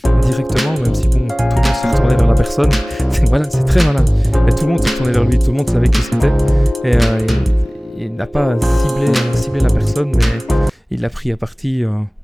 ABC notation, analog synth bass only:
X:1
M:4/4
L:1/16
Q:"Swing 16ths" 1/4=112
K:Bbm
V:1 name="Analog synth bass" clef=bass
B,,,2 z A,,, z A,,, A,,, z3 B,,,2 z B,, D,,2- | D,,2 z D,, z C,, C,, z3 C,,2 z E,, A,,, =A,,, | B,,,2 z A,,, z A,,, A,,, z3 B,,,2 z B,, D,,2- | D,,2 z D,, z C,, C,, z8 z |
B,,, z B,, B,, z B,,, z B,,, A,,,2 z B,,, z2 D,, z |]